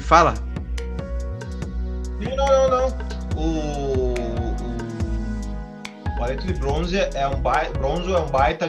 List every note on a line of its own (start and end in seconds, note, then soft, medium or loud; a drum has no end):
0.00 0.54 B1 loud
0.00 6.65 D#3 medium
0.00 3.28 F#3 medium
0.00 6.65 B3 medium
0.00 3.28 F#4 medium
0.00 3.28 A#4 medium
0.00 8.50 B4 medium
0.36 closed hi-hat medium
0.56 0.97 B1 loud
0.56 kick loud
0.78 0.98 A#4 medium
0.78 finger snap loud
0.78 closed hi-hat medium
0.99 1.32 B1 loud
0.99 1.59 C#5 medium
0.99 kick loud
1.20 closed hi-hat medium
1.30 1.48 B2 loud
1.41 cross-stick loud
1.41 closed hi-hat medium
1.46 1.61 B1 loud
1.52 closed hi-hat soft
1.62 2.23 B1 loud
1.62 kick loud
1.62 closed hi-hat medium
2.05 closed hi-hat medium
2.25 2.66 B1 loud
2.25 kick loud
2.47 2.67 D#5 medium
2.47 finger snap loud
2.47 closed hi-hat medium
2.68 3.29 B1 loud
2.68 3.27 E5 medium
2.68 kick loud
2.79 cross-stick loud
2.89 closed hi-hat medium
3.00 cross-stick loud
3.10 cross-stick loud
3.10 closed hi-hat medium
3.21 closed hi-hat soft
3.31 3.92 G#1 loud
3.31 6.66 G#3 medium
3.31 8.50 G#3 medium
3.31 6.66 D#4 medium
3.31 kick loud
3.31 closed hi-hat medium
3.74 closed hi-hat medium
3.94 4.35 G#1 loud
3.94 kick loud
4.16 4.36 D#5 loud
4.16 finger snap loud
4.16 closed hi-hat medium
4.37 4.77 G#1 loud
4.37 4.96 F#5 medium
4.37 kick loud
4.58 closed hi-hat medium
4.79 cross-stick loud
4.79 closed hi-hat medium
4.90 closed hi-hat soft
5.00 5.61 G#1 loud
5.00 kick loud
5.00 closed hi-hat medium
5.43 closed hi-hat medium
5.85 finger snap loud
5.85 closed hi-hat medium
6.06 6.46 G#1 loud
6.06 6.65 G#5 medium
6.06 kick medium
6.17 cross-stick loud
6.27 closed hi-hat medium
6.38 cross-stick loud
6.48 6.68 G#1 loud
6.48 kick medium
6.48 closed hi-hat medium
6.55 closed hi-hat medium
6.62 closed hi-hat medium
6.69 7.30 E1 loud
6.69 8.50 E3 medium
6.69 8.50 E4 medium
6.69 8.50 G#4 medium
6.69 8.50 B4 medium
6.69 kick loud
6.69 closed hi-hat medium
6.76 closed hi-hat medium
6.83 closed hi-hat medium
7.12 closed hi-hat medium
7.32 7.73 E1 loud
7.32 kick loud
7.54 7.74 A#4 medium
7.54 finger snap loud
7.54 closed hi-hat medium
7.75 8.08 E1 loud
7.75 8.34 C#5 medium
7.75 kick medium
7.96 closed hi-hat medium
8.07 8.24 E2 loud
8.17 cross-stick loud
8.17 closed hi-hat medium
8.22 8.37 E1 loud
8.28 closed hi-hat soft
8.38 8.50 E1 loud
8.38 kick loud
8.38 closed hi-hat medium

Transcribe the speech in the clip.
Fala. Não, não, não. O, o Baleto de Bronze é um baita, bronze é um baita